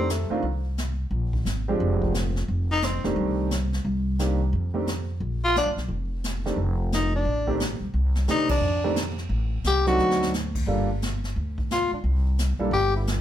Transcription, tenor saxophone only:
0, 0, Header, 1, 2, 480
1, 0, Start_track
1, 0, Tempo, 341491
1, 1574, Time_signature, 4, 2, 24, 8
1, 18555, End_track
2, 0, Start_track
2, 0, Title_t, "Tenor saxophone"
2, 0, Program_c, 0, 66
2, 0, Note_on_c, 0, 60, 75
2, 160, Note_on_c, 0, 57, 58
2, 181, Note_off_c, 0, 60, 0
2, 448, Note_off_c, 0, 57, 0
2, 3823, Note_on_c, 0, 63, 95
2, 3997, Note_on_c, 0, 60, 66
2, 4018, Note_off_c, 0, 63, 0
2, 4287, Note_off_c, 0, 60, 0
2, 7654, Note_on_c, 0, 65, 99
2, 7811, Note_off_c, 0, 65, 0
2, 7842, Note_on_c, 0, 62, 76
2, 8014, Note_off_c, 0, 62, 0
2, 9756, Note_on_c, 0, 63, 73
2, 10024, Note_off_c, 0, 63, 0
2, 10058, Note_on_c, 0, 62, 73
2, 10658, Note_off_c, 0, 62, 0
2, 11674, Note_on_c, 0, 63, 90
2, 11943, Note_off_c, 0, 63, 0
2, 11958, Note_on_c, 0, 62, 78
2, 12567, Note_off_c, 0, 62, 0
2, 13596, Note_on_c, 0, 67, 92
2, 13864, Note_off_c, 0, 67, 0
2, 13882, Note_on_c, 0, 66, 80
2, 14490, Note_off_c, 0, 66, 0
2, 16477, Note_on_c, 0, 65, 75
2, 16746, Note_off_c, 0, 65, 0
2, 16777, Note_on_c, 0, 62, 47
2, 16860, Note_off_c, 0, 62, 0
2, 17899, Note_on_c, 0, 67, 95
2, 18177, Note_off_c, 0, 67, 0
2, 18222, Note_on_c, 0, 64, 50
2, 18305, Note_off_c, 0, 64, 0
2, 18555, End_track
0, 0, End_of_file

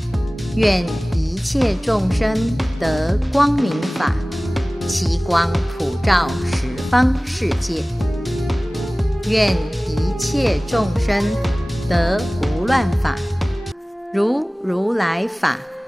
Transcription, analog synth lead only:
0, 0, Header, 1, 2, 480
1, 0, Start_track
1, 0, Tempo, 491803
1, 137, Time_signature, 4, 2, 24, 8
1, 13390, End_track
2, 0, Start_track
2, 0, Title_t, "Analog synth lead"
2, 0, Program_c, 0, 81
2, 3985, Note_on_c, 0, 63, 92
2, 4091, Note_off_c, 0, 63, 0
2, 4218, Note_on_c, 0, 65, 103
2, 4937, Note_on_c, 0, 68, 113
2, 4952, Note_off_c, 0, 65, 0
2, 5413, Note_on_c, 0, 67, 102
2, 5428, Note_off_c, 0, 68, 0
2, 5886, Note_off_c, 0, 67, 0
2, 5892, Note_on_c, 0, 65, 86
2, 6340, Note_off_c, 0, 65, 0
2, 7823, Note_on_c, 0, 63, 92
2, 8043, Note_off_c, 0, 63, 0
2, 8061, Note_on_c, 0, 65, 103
2, 8740, Note_off_c, 0, 65, 0
2, 8781, Note_on_c, 0, 68, 113
2, 9700, Note_off_c, 0, 68, 0
2, 9733, Note_on_c, 0, 68, 97
2, 10415, Note_off_c, 0, 68, 0
2, 10697, Note_on_c, 0, 70, 90
2, 10920, Note_off_c, 0, 70, 0
2, 10932, Note_on_c, 0, 73, 117
2, 11380, Note_off_c, 0, 73, 0
2, 11654, Note_on_c, 0, 63, 89
2, 11897, Note_on_c, 0, 65, 100
2, 11912, Note_off_c, 0, 63, 0
2, 12615, Note_on_c, 0, 68, 110
2, 12630, Note_off_c, 0, 65, 0
2, 13091, Note_off_c, 0, 68, 0
2, 13097, Note_on_c, 0, 67, 102
2, 13390, Note_off_c, 0, 67, 0
2, 13390, End_track
0, 0, End_of_file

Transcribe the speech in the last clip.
愿一切众生得光明法，其光普照十方世界；愿一切众生得无乱法。如如来法